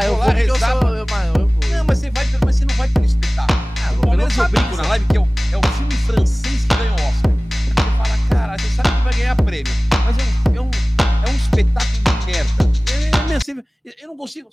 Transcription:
Already playing: A1
0.01 open hi-hat
0.28 kick
0.55 open hi-hat
0.82 kick
1.08 open hi-hat
1.35 kick
1.62 open hi-hat
1.89 kick
2.16 open hi-hat
2.42 kick
2.69 open hi-hat
2.96 A1, kick
3.23 open hi-hat
3.49 kick, clap
3.76 open hi-hat
4.03 kick
4.30 open hi-hat
4.57 kick, clap
4.84 open hi-hat
5.10 kick
5.37 open hi-hat
5.64 kick, clap
5.91 open hi-hat
6.17 kick
6.44 open hi-hat
6.71 kick, clap
6.98 open hi-hat
7.24 kick
7.51 open hi-hat
7.78 kick, clap
8.05 open hi-hat
8.32 kick
8.58 open hi-hat
8.85 kick, clap
9.12 open hi-hat
9.39 kick
9.66 open hi-hat
9.92 kick, clap
10.19 open hi-hat
10.46 kick
10.73 open hi-hat
10.99 kick, clap
11.26 open hi-hat
11.53 A1, kick, shaker
11.80 open hi-hat, shaker
11.94 shaker
12.07 kick, clap, shaker
12.20 shaker
12.33 open hi-hat, shaker
12.47 shaker
12.60 kick, shaker
12.74 shaker
12.87 open hi-hat, shaker
13.01 shaker
13.14 kick, clap, shaker
13.28 shaker

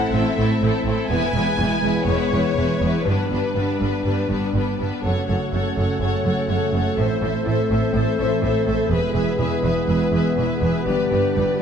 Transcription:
Already playing: A3 C4 E4 A4 F#5
0.12 A1 A2 A3 C4 E4 A4 E5
0.36 A1 A2 A3 C4 E4 A4
0.60 A1 A2 A3 C4 E4 A4
0.84 A1 A2 A3 C4 E4 A4
1.08 E1 E2 G#3 B3 B4 G#5
1.12 E4
1.33 E1 E2 G#3 B3 E4 B4
1.57 E1 E2 G#3 B3 E4
1.61 B4
1.81 E1 E2 G#3 B3 E4 B4
2.06 E1 E2 G#3 B3 E4 B4 C#5
2.31 E1 E2 G#3 B3 E4 B4
2.56 E1 E2 G#3 B3 E4 B4
2.80 E1 E2 G#3 B3 E4 B4
3.04 G1 G2 G3 B3 D4 B4
3.29 G1 G2 G3 B3 D4 B4
3.53 G1 G2 G3 B3 D4 B4
3.80 G1 G2 G3 B3 D4 B4
4.05 G1 G2 G3 B3 D4 B4
4.28 G1 G2 G3 B3 D4 B4
4.54 G1 G2 G3 B3 D4 B4
4.79 G1 G2 G3 B3 D4 B4
5.03 F#1 F#2 C#3 A3 C#4 F#4 A4 C#5 F#5
5.27 F#1 F#2 A4 C#5 F#5
5.52 F#1 F#2 A4 C#5 F#5
5.77 F#1 F#2 A4 C#5 F#5
6.00 F#1 F#2 A4 C#5 F#5
6.24 F#1 F#2 A4 C#5 F#5
6.49 F#1 F#2 A4 C#5 F#5
6.73 F#1 F#2 A4 C#5 F#5
6.96 A1 A2 E3 A4 C5 E5
7.00 C4 E4
7.21 A1 A2 A4 C5 E5
7.46 A1 A2 A4 C5 E5
7.68 A1 A2 A4 C5 E5
7.93 A1 A2 A4 C5 E5
8.18 A1 A2 A4 C5 E5
8.42 A1 A2 A4 C5 E5
8.66 A1 A2 A4 C5 E5
8.89 E1 E2 G#3 B3 G#4 B4 E5
9.14 E1 E2 G#4 B4 E5
9.39 E1 E2 G#4 B4 E5
9.63 E1 E2 G#4 B4 E5
9.87 E1 E2 G#4 B4 E5
10.12 E1 E2 G#4 B4 E5
10.36 E1 E2 G#4 B4 E5
10.60 E1 E2 G#4 B4 E5
10.85 G1 G2 D3 G3 D4 G4 B4 D5, cymbal swell
11.10 G1 G2 G4 B4 D5
11.35 G1 G2 G4 B4 D5

